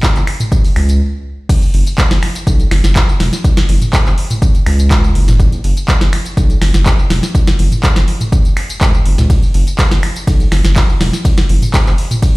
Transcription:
0.03 kick, clap, closed hi-hat, tambourine
0.16 sub bass F#1, clap, closed hi-hat, tambourine
0.27 finger snap, open hi-hat
0.40 closed hi-hat, mid tom, tambourine
0.52 kick, closed hi-hat, tambourine
0.65 open hi-hat, tambourine
0.76 sub bass C#2, finger snap, open hi-hat
0.89 closed hi-hat, tambourine
1.49 kick, closed hi-hat, crash, tambourine
1.62 closed hi-hat, tambourine
1.74 sub bass F#1, open hi-hat
1.87 closed hi-hat, tambourine
1.98 kick, clap, closed hi-hat, tambourine
2.11 sub bass F#1, snare, tambourine
2.23 finger snap, open hi-hat
2.35 closed hi-hat, tambourine
2.47 sub bass B1, kick, closed hi-hat, tambourine
2.60 closed hi-hat, tambourine
2.71 sub bass F#1, finger snap, snare, open hi-hat
2.84 sub bass F#1, snare, closed hi-hat, tambourine
2.96 kick, clap, closed hi-hat, tambourine
3.09 tambourine
3.20 sub bass E1, snare, open hi-hat
3.33 snare, closed hi-hat, tambourine
3.44 kick, closed hi-hat, tambourine
3.57 snare, closed hi-hat, tambourine
3.69 sub bass F#1, open hi-hat
3.82 closed hi-hat, mid tom, tambourine
3.93 kick, clap, closed hi-hat, tambourine
4.06 sub bass F#1, clap, tambourine
4.18 open hi-hat
4.30 closed hi-hat, mid tom, tambourine
4.42 kick, closed hi-hat, tambourine
4.55 closed hi-hat, tambourine
4.66 sub bass C#2, finger snap, open hi-hat
4.79 closed hi-hat, tambourine
4.91 kick, clap, closed hi-hat, mid tom, tambourine
5.04 tambourine
5.15 sub bass F#1, open hi-hat
5.28 snare, closed hi-hat, mid tom, tambourine
5.40 kick, closed hi-hat, tambourine
5.52 closed hi-hat, tambourine
5.64 sub bass F#1, open hi-hat
5.77 closed hi-hat, tambourine
5.88 kick, clap, closed hi-hat, tambourine
6.01 sub bass F#1, snare, tambourine
6.13 finger snap, open hi-hat
6.26 closed hi-hat, tambourine
6.37 sub bass B1, kick, closed hi-hat, tambourine
6.50 closed hi-hat, tambourine
6.62 sub bass F#1, finger snap, snare, open hi-hat
6.74 sub bass F#1, snare, closed hi-hat, tambourine
6.86 kick, clap, closed hi-hat, tambourine
6.99 tambourine
7.10 sub bass E1, snare, open hi-hat
7.23 snare, closed hi-hat, tambourine
7.35 kick, closed hi-hat, tambourine
7.47 snare, closed hi-hat, tambourine
7.59 sub bass F#1, open hi-hat
7.72 closed hi-hat, mid tom, tambourine
7.83 kick, clap, closed hi-hat, tambourine
7.96 sub bass F#1, snare, clap, closed hi-hat, tambourine
8.08 open hi-hat
8.21 closed hi-hat, mid tom, tambourine
8.32 kick, closed hi-hat, tambourine
8.45 closed hi-hat, tambourine
8.57 finger snap, open hi-hat
8.70 closed hi-hat, tambourine
8.81 sub bass C#2, kick, clap, closed hi-hat, mid tom, tambourine
8.94 tambourine
9.05 sub bass F#1, open hi-hat
9.18 sub bass C#2, snare, closed hi-hat, mid tom, tambourine
9.30 kick, closed hi-hat, ride, tambourine
9.43 closed hi-hat, tambourine
9.54 sub bass F#1, open hi-hat
9.67 closed hi-hat, tambourine
9.79 kick, clap, closed hi-hat, ride, tambourine
9.91 sub bass F#1, snare, tambourine
10.03 finger snap, open hi-hat
10.16 closed hi-hat, tambourine
10.27 sub bass B1, kick, closed hi-hat, ride, tambourine
10.40 closed hi-hat, tambourine
10.52 sub bass F#1, finger snap, snare, open hi-hat
10.65 sub bass F#1, snare, closed hi-hat, tambourine
10.76 kick, clap, closed hi-hat, ride, tambourine
10.90 tambourine
11.01 sub bass E1, snare, open hi-hat
11.13 snare, closed hi-hat, tambourine
11.25 kick, closed hi-hat, ride, tambourine
11.38 snare, closed hi-hat, tambourine
11.49 sub bass F#1, open hi-hat
11.62 closed hi-hat, mid tom, tambourine
11.74 kick, clap, closed hi-hat, ride, tambourine
11.86 sub bass F#1, clap, tambourine
11.98 open hi-hat
12.11 closed hi-hat, mid tom, tambourine
12.22 kick, closed hi-hat, ride, tambourine

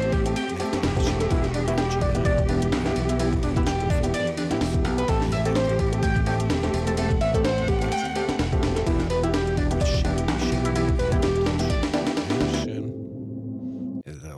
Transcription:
Already playing: fingered electric bass A1, string section A3 C4 G4, analog synth lead C5
0.02 closed hi-hat
0.12 analog synth lead G4, kick, ride
0.26 grand piano A3 C4 G4, closed hi-hat, ride
0.36 analog synth lead G5, closed hi-hat, ride
0.49 closed hi-hat
0.60 grand piano A3 C4 G4, analog synth lead G4, ride
0.73 muted fingered electric bass stroke, snare, closed hi-hat
0.83 fingered electric bass E1, snare, closed hi-hat, ride
0.96 grand piano A3 C4 G4, kick, closed hi-hat
1.07 snare, ride
1.20 analog synth lead A4, snare, closed hi-hat
1.30 fingered electric bass E1, string section E3 B3, grand piano B3 E4 G4, analog synth lead E4, kick, closed hi-hat, ride
1.44 snare, closed hi-hat
1.54 analog synth lead D4, ride
1.67 grand piano B3 E4 G4, analog synth lead E4, closed hi-hat
1.78 analog synth lead G4, snare, closed hi-hat, ride
1.91 closed hi-hat
2.01 analog synth lead D4, kick, ride
2.15 grand piano B3 E4 G4, closed hi-hat
2.25 analog synth lead D5, kick, closed hi-hat, ride
2.38 kick, closed hi-hat
2.49 grand piano B3 E4 G4, analog synth lead D4, ride
2.62 closed hi-hat
2.72 fingered electric bass B1, snare, closed hi-hat, ride
2.86 grand piano B3 E4 G4, snare, closed hi-hat
2.96 fingered electric bass B1, ride
3.09 analog synth lead E4, closed hi-hat, ride
3.19 grand piano B3 E4 G4, analog synth lead E4, closed hi-hat, ride
3.33 kick, closed hi-hat
3.43 fingered electric bass E1, analog synth lead D4, ride
3.56 grand piano B3 E4 G4, analog synth lead E4, kick, closed hi-hat
3.67 analog synth lead G4, snare, closed hi-hat, ride
3.80 closed hi-hat
3.90 analog synth lead D4, kick, ride
4.03 grand piano B3 E4 G4, closed hi-hat, ride
4.14 analog synth lead D5, closed hi-hat, ride
4.27 closed hi-hat
4.37 analog synth lead D4, ride
4.51 grand piano B3 E4 G4, analog synth lead E4, muted fingered electric bass stroke, snare, closed hi-hat
4.61 fingered electric bass E1, grand piano B3 E4 G4, snare, closed hi-hat, ride
4.74 kick, closed hi-hat
4.84 fingered electric bass B1, grand piano B3 E4 G4, ride
4.98 analog synth lead B4, closed hi-hat
5.08 fingered electric bass A1, string section A3 C4 G4, grand piano A3 C4 G4, analog synth lead A4, kick, closed hi-hat, ride
5.21 snare, closed hi-hat
5.32 analog synth lead E5, ride
5.45 grand piano A3 C4 G4, analog synth lead A4, closed hi-hat
5.55 analog synth lead C5, snare, closed hi-hat, ride
5.69 closed hi-hat
5.79 analog synth lead G4, kick, ride
5.93 grand piano A3 C4 G4, closed hi-hat
6.03 analog synth lead G5, kick, closed hi-hat, ride
6.16 kick, closed hi-hat
6.26 grand piano A3 C4 G4, analog synth lead G4, ride
6.40 closed hi-hat
6.50 fingered electric bass E1, snare, closed hi-hat, ride
6.63 grand piano A3 C4 G4, snare, closed hi-hat
6.74 fingered electric bass E1, ride
6.87 analog synth lead A4, closed hi-hat, ride
6.97 grand piano A3 C4 G4, analog synth lead A4, string section F#5, closed hi-hat, ride
7.11 kick, closed hi-hat
7.21 fingered electric bass A1, analog synth lead E5, ride
7.34 grand piano A3 C4 G4, analog synth lead A4, kick, closed hi-hat
7.45 analog synth lead C5, snare, closed hi-hat, ride
7.58 closed hi-hat
7.68 analog synth lead G4, kick, ride
7.81 grand piano A3 C4 G4, closed hi-hat, ride
7.92 analog synth lead G5, closed hi-hat, ride
8.05 closed hi-hat
8.15 grand piano A3 C4 G4, analog synth lead G4, ride
8.28 muted fingered electric bass stroke, snare, closed hi-hat
8.39 fingered electric bass E1, snare, closed hi-hat, ride
8.52 grand piano A3 C4 G4, kick, closed hi-hat
8.63 snare, ride
8.76 analog synth lead A4, snare, closed hi-hat
8.86 fingered electric bass E1, string section E3 B3 G4, grand piano B3 E4 G4, analog synth lead E4, kick, closed hi-hat, ride
9.00 snare, closed hi-hat
9.10 analog synth lead B4, ride
9.23 grand piano B3 E4 G4, analog synth lead E4, closed hi-hat
9.34 analog synth lead G4, snare, closed hi-hat, ride
9.47 closed hi-hat
9.57 analog synth lead D4, kick, ride
9.70 grand piano B3 E4 G4, closed hi-hat
9.81 analog synth lead D5, kick, closed hi-hat, ride
9.94 kick, closed hi-hat
10.04 grand piano B3 E4 G4, analog synth lead D4, ride
10.18 closed hi-hat
10.28 fingered electric bass B1, snare, closed hi-hat, ride
10.41 grand piano B3 E4 G4, snare, closed hi-hat
10.52 fingered electric bass B1, ride
10.65 analog synth lead E4, closed hi-hat, ride
10.75 string section A3, grand piano B3 E4 G4, analog synth lead E4, closed hi-hat, ride
10.89 kick, closed hi-hat
10.99 fingered electric bass E1, analog synth lead B4, ride
11.12 grand piano B3 E4 G4, analog synth lead E4, kick, closed hi-hat
11.22 analog synth lead G4, snare, closed hi-hat, ride
11.36 closed hi-hat
11.46 analog synth lead D4, snare, ride
11.59 grand piano B3 E4 G4, closed hi-hat
11.70 analog synth lead D5, kick, closed hi-hat, ride
11.83 snare, closed hi-hat, ride
11.94 grand piano B3 E4 G4, analog synth lead D4, snare, ride
12.07 snare, closed hi-hat, ride
12.17 snare, closed hi-hat, ride
12.30 grand piano B3 E4 G4, snare, closed hi-hat, ride
12.41 fingered electric bass D2, snare, ride
12.54 analog synth lead E4, snare, closed hi-hat, ride
12.64 string section A2 G3 C4, grand piano C4 G4 A4, ride, downlifter
12.77 snare
12.88 ride
13.11 ride
13.35 ride
13.59 ride
13.82 ride

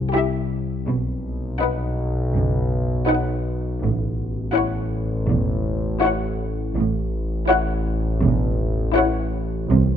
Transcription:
Already playing: synth drone C2
0.15 viola section E4, violin section G4 E5
0.87 synth drone B1, double bass section B1, cello section B2
1.60 viola section D#4, violin section B4 F#5
2.35 double bass section F#1, cello section F#2
3.08 viola section D#4, violin section B4 F#5
3.82 synth drone A1, double bass section A1, cello section A2
4.55 viola section E4, violin section C#5 F#5
5.28 double bass section E1, cello section E2
6.02 viola section E4, violin section C#5 F#5
6.75 double bass section A1, synth drone A1, cello section A2
7.49 viola section E4, violin section C#5 F#5
8.23 double bass section E1, cello section E2
8.95 viola section E4, violin section C#5 F#5
9.69 synth drone C2, double bass section C2, cello section C3

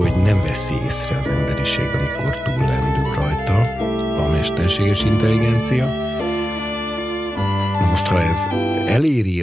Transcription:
0.04 grand piano B1, cello G#4, violin B4
0.43 violin C5
0.83 violin D5
1.25 grand piano G#3 E4 B4, cello B4, violin D5
2.15 violin E5
2.59 grand piano C2, cello A4, violin A5
3.05 violin B5
3.13 violin A5
3.21 violin G5
3.31 violin A5
3.39 violin F5
3.80 grand piano A3 E4 A4, cello G4, violin E5
4.60 violin D5
4.99 grand piano D2, cello F4
5.40 cello A4
5.80 cello G4, violin E5
6.19 grand piano A3 F4 A4, cello F4, violin D5
6.58 cello D4
6.98 cello F4
7.36 grand piano G2, cello D4, violin B5
7.74 violin A5
8.51 grand piano B3 F4 G4, cello E4, violin G5
8.91 cello D4

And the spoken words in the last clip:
hogy nem veszi észre az emberiség, amikor túl lendül rajta a mesterséges intelligencia. Na most, ha ez eléri